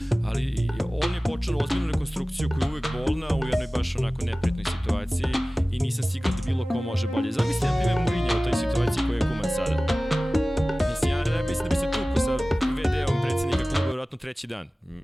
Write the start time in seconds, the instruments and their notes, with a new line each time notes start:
Already playing: 808-style bass F#1, synth pluck F#2 F#3 A#3 C#4
0.11 808-style bass A#1, synth pluck A#2, kick, closed hi-hat
0.35 synth pluck C#3, closed hi-hat
0.57 synth pluck A#2, closed hi-hat
0.69 cross-stick
0.80 808-style bass A#1, synth pluck F3, kick, closed hi-hat
1.03 synth pluck A#2, clap, closed hi-hat
1.25 808-style bass A#1, synth pluck A#3, kick, closed hi-hat
1.48 synth pluck A#2, closed hi-hat
1.60 808-style bass A#1, kick, cross-stick
1.70 synth pluck C#4, clap, closed hi-hat
1.93 808-style bass D#1, synth pluck D#3, kick, closed hi-hat
2.16 synth pluck F#3, closed hi-hat
2.39 808-style bass D#2, synth pluck D#3, closed hi-hat
2.51 cross-stick
2.62 808-style bass D#1, synth pluck A#3, kick, clap, closed hi-hat
2.84 synth pluck D#3, clap, closed hi-hat
3.07 808-style bass D#1, synth pluck D#4, kick, closed hi-hat
3.30 808-style bass D#1, synth pluck D#3, kick, closed hi-hat
3.42 cross-stick
3.52 808-style bass D#1, synth pluck D#5, kick, open hi-hat
3.75 808-style bass F1, synth pluck F2, kick, closed hi-hat
3.98 synth pluck C3, closed hi-hat
4.21 synth pluck F2, closed hi-hat
4.33 cross-stick
4.43 808-style bass F1, synth pluck F3, kick, closed hi-hat
4.66 synth pluck F2, clap, closed hi-hat
4.78 808-style bass C2
4.89 808-style bass F1, synth pluck A#3, kick, closed hi-hat
5.12 synth pluck F2, closed hi-hat
5.24 808-style bass F1, kick, cross-stick
5.34 synth pluck C4, clap, closed hi-hat
5.57 808-style bass F#1, synth pluck F#2, kick, closed hi-hat, swell
5.80 808-style bass A#2, synth pluck C#3, closed hi-hat
6.02 synth pluck F#2, closed hi-hat
6.25 808-style bass F#1, synth pluck F#3, kick, clap, closed hi-hat
6.31 closed hi-hat
6.37 closed hi-hat
6.43 closed hi-hat
6.48 synth pluck F#2
6.70 synth pluck A#3
6.94 synth pluck F#2
7.17 synth pluck C#4
7.38 808-style bass A#1, synth pluck A#2, steel-string acoustic guitar A#4, kick, closed hi-hat, crash, impact
7.62 synth pluck C#3, steel-string acoustic guitar F#4, soft synth lead C#5, closed hi-hat
7.84 synth pluck A#2, closed hi-hat
7.97 cross-stick
8.07 808-style bass A#1, synth pluck F3, steel-string acoustic guitar F4, soft synth lead D#5, kick, closed hi-hat
8.30 synth pluck A#2, clap, closed hi-hat
8.52 808-style bass A#1, synth pluck A#3, steel-string acoustic guitar D#4, soft synth lead C#5, kick, closed hi-hat
8.75 synth pluck A#2, steel-string acoustic guitar F4, closed hi-hat
8.87 808-style bass A#1, kick, cross-stick
8.98 synth pluck C#4, clap, closed hi-hat
9.21 808-style bass D#1, synth pluck D#3, steel-string acoustic guitar D#4, kick, closed hi-hat
9.43 synth pluck F#3, steel-string acoustic guitar C#4, soft synth lead C5, closed hi-hat
9.66 808-style bass D#2, synth pluck D#3, closed hi-hat
9.78 cross-stick
9.89 808-style bass D#1, synth pluck A#3, steel-string acoustic guitar C4, soft synth lead A#4, kick, clap, closed hi-hat
10.11 synth pluck D#3, clap, closed hi-hat
10.34 808-style bass D#1, steel-string acoustic guitar C#4, synth pluck D#4, kick, closed hi-hat
10.57 808-style bass D#1, synth pluck D#3, kick, closed hi-hat
10.69 cross-stick
10.79 808-style bass D#1, steel-string acoustic guitar D#4, synth pluck D#5, kick, open hi-hat
11.03 808-style bass F1, synth pluck F2, steel-string acoustic guitar F4, kick, closed hi-hat
11.25 synth pluck A#2, steel-string acoustic guitar D#4, soft synth lead C5, closed hi-hat
11.48 synth pluck F2, closed hi-hat
11.60 cross-stick
11.71 808-style bass F1, synth pluck F3, steel-string acoustic guitar C#4, soft synth lead C#5, kick, closed hi-hat
11.93 synth pluck F2, clap, closed hi-hat
12.06 808-style bass C2
12.16 808-style bass F1, synth pluck A#3, steel-string acoustic guitar C4, soft synth lead C5, kick, closed hi-hat
12.39 synth pluck F2, steel-string acoustic guitar A#4, closed hi-hat
12.51 808-style bass F1, kick, cross-stick
12.61 synth pluck C4, clap, closed hi-hat
12.84 808-style bass F#1, synth pluck F#2, steel-string acoustic guitar F#4, kick, closed hi-hat
13.07 808-style bass A#2, synth pluck C#3, steel-string acoustic guitar F4, soft synth lead A#4, closed hi-hat
13.30 synth pluck F#2, closed hi-hat
13.52 808-style bass F#1, synth pluck F#3, steel-string acoustic guitar D#4, soft synth lead C#5, kick, clap, closed hi-hat
13.59 closed hi-hat
13.65 closed hi-hat
13.70 closed hi-hat
13.75 synth pluck F#2, clap, closed hi-hat